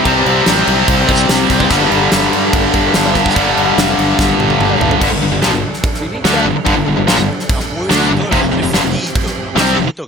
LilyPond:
<<
  \new Staff \with { instrumentName = "Tonewheel organ" } { \time 4/4 \key c \major \tempo 4 = 145 <c' g' d''>1 | <g d' a'>1~ | <g d' a'>1 | <g d' a'>1~ |
<g d' a'>1 | <f c' g'>1 | }
  \new Staff \with { instrumentName = "Distorted electric guitar" } { \clef bass \time 4/4 \key c \major <c g c'>1 | <g, d g>1 | <g, d g>1 | <g, d>16 <g, d>16 <g, d>16 <g, d>16 <bes, f>16 <g, d>16 r4. <d a d'>8 <g, d>16 r16 |
<g, d>16 <g, d>16 <g, d>16 <g, d>16 <bes, f>16 <g, d>16 r4. <d a d'>8 <g, d>16 r16 | <f, c>16 <f, c>16 <f, c>16 <f, c>16 <g, d>16 <f, c>16 r4. <c g c'>8 <f, c>16 r16 | }
  \new Staff \with { instrumentName = "Distorted electric guitar" } { \clef bass \time 4/4 \key c \major <c g c'>1 | <g, d g>1 | <g, d g>1 | <g, d>16 <g, d>16 <g, d>16 <g, d>16 <bes, f>16 <g, d>16 r4. <d a d'>8 <g, d>16 r16 |
<g, d>16 <g, d>16 <g, d>16 <g, d>16 <bes, f>16 <g, d>16 r4. <d a d'>8 <g, d>16 r16 | <f, c>16 <f, c>16 <f, c>16 <f, c>16 <g, d>16 <f, c>16 r4. <c g c'>8 <f, c>16 r16 | }
  \new Staff \with { instrumentName = "Fingered electric bass" } { \clef bass \time 4/4 \key c \major c,8 c,8 a,,8 c,8 c,8 c,8 c,8 c,8 | g,,8 g,,8 g,,8 g,8 g,,8 g,,8 g,,4 | g,,8 g,,8 f,,8 g,,8 g,,8 g,,8 g,,8 g,,8 | g,,16 g,,16 g,,16 g,,16 bes,,16 g,,16 r4. d,8 g,,16 r16 |
g,,16 g,,16 g,,16 g,,16 bes,,16 g,,16 r4. d,8 g,,16 r16 | f,,16 f,,16 f,,16 f,,16 g,,16 f,,16 r4. c,8 f,,16 r16 | }
  \new DrumStaff \with { instrumentName = "Drums" } \drummode { \time 4/4 <cymc bd>8 cymc8 <cymc sn>8 cymc8 <cymc bd>8 <cymc bd>8 <cymc sn>8 <cymc bd sn>16 bd16 | <cymc bd>8 cymc8 <cymc sn>8 cymc8 <cymc bd>8 <cymc bd>8 <cymc sn>8 <cymc bd sn>16 bd16 | <cymc bd>8 cymc8 <cymc sn>8 cymc8 <bd sn>8 tommh16 tommh16 toml8 tomfh16 tomfh16 | <cymc bd>4 <cymc sn>8. sn16 <cymc bd>16 sn8. <cymc sn>4 |
<cymc bd>4 <cymc sn>8. sn16 <cymc bd>16 sn8. <cymc sn>4 | <cymc bd>4 <cymc sn>8. sn16 <cymc bd>16 sn8. <cymc sn>4 | }
>>